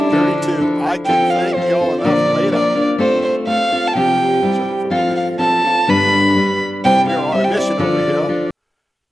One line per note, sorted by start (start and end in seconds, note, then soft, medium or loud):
0.00 0.12 G3 soft
0.00 0.12 C#4 soft
0.00 0.60 D4 medium
0.00 0.11 E4 soft
0.00 0.11 A4 soft
0.12 0.60 D3 medium
0.12 0.59 F3 medium
0.12 0.59 D4 medium
0.12 0.60 E4 medium
0.12 0.60 A4 medium
0.60 1.08 F3 medium
0.60 1.08 D4 medium
0.60 1.08 E4 medium
0.60 1.08 A4 medium
1.06 1.56 F3 medium
1.06 1.56 C4 medium
1.06 1.57 F4 medium
1.06 1.56 A4 medium
1.06 1.32 G5 medium
1.30 1.55 F5 medium
1.54 1.80 F3 medium
1.54 1.80 C4 soft
1.54 1.80 F4 medium
1.54 2.01 C5 medium
1.58 1.79 A4 soft
1.81 2.04 C4 soft
1.81 2.04 F4 soft
1.81 2.04 A4 soft
2.02 2.51 A#2 medium
2.02 2.51 D3 medium
2.02 2.51 F3 medium
2.02 2.51 A#3 medium
2.02 2.51 D4 medium
2.02 2.52 A#4 medium
2.02 2.47 D5 medium
2.52 2.75 F3 soft
2.52 2.75 A#3 soft
2.52 2.74 D4 medium
2.52 2.74 A#4 soft
2.52 2.85 D5 medium
2.75 2.98 F3 soft
2.75 2.99 A#3 soft
2.75 2.99 D4 soft
2.75 2.99 A#4 soft
2.98 3.46 A3 medium
2.98 3.47 C4 medium
2.98 3.47 F4 medium
2.98 3.47 A4 medium
2.98 3.22 C5 medium
3.24 3.34 C5 medium
3.47 3.71 A3 soft
3.47 3.71 C4 medium
3.47 3.71 F4 soft
3.47 3.71 A4 medium
3.47 3.89 F5 loud
3.72 3.95 C4 soft
3.72 3.95 F4 soft
3.72 3.95 A4 soft
3.88 3.95 A5 medium
3.94 4.43 C3 medium
3.94 4.42 F3 medium
3.94 4.41 C4 medium
3.94 4.43 F4 medium
3.94 4.42 G4 medium
3.94 4.67 G5 loud
4.42 4.90 G3 soft
4.42 4.90 C4 soft
4.42 4.91 E4 soft
4.42 4.91 G4 soft
4.90 5.37 F3 medium
4.90 5.37 C4 medium
4.90 5.38 F4 medium
4.90 5.39 A4 medium
4.90 5.14 F5 medium
5.17 5.27 F5 medium
5.39 5.63 F3 soft
5.39 5.63 C4 medium
5.39 5.63 F4 medium
5.39 5.63 A4 medium
5.39 5.91 A5 loud
5.64 5.88 C4 soft
5.64 5.88 F4 soft
5.64 5.88 A4 soft
5.87 6.36 G2 medium
5.87 6.35 D3 medium
5.87 6.33 G3 medium
5.87 6.35 B3 medium
5.87 6.36 D4 medium
5.87 6.36 B4 medium
5.87 6.61 B5 loud
6.35 6.83 G3 soft
6.35 6.84 B3 medium
6.35 6.84 D4 medium
6.35 6.84 B4 medium
6.85 7.32 C3 medium
6.85 7.32 G3 medium
6.85 7.31 C4 medium
6.85 7.32 E4 medium
6.85 7.33 C5 medium
6.85 7.06 G5 loud
7.09 7.34 F5 medium
7.32 7.56 G3 soft
7.32 7.56 C4 soft
7.32 7.57 E4 soft
7.32 7.56 C5 medium
7.32 7.46 E5 loud
7.44 7.56 G5 medium
7.57 7.80 C4 soft
7.57 7.79 E4 soft
7.57 7.80 C5 soft
7.57 8.50 D5 medium
7.79 8.28 D3 medium
7.79 8.28 F3 medium
7.79 8.28 D4 medium
7.79 8.29 F4 medium
7.79 8.29 A4 medium
8.28 8.51 F3 medium
8.28 8.51 D4 medium
8.28 8.51 F4 medium
8.28 8.51 A4 soft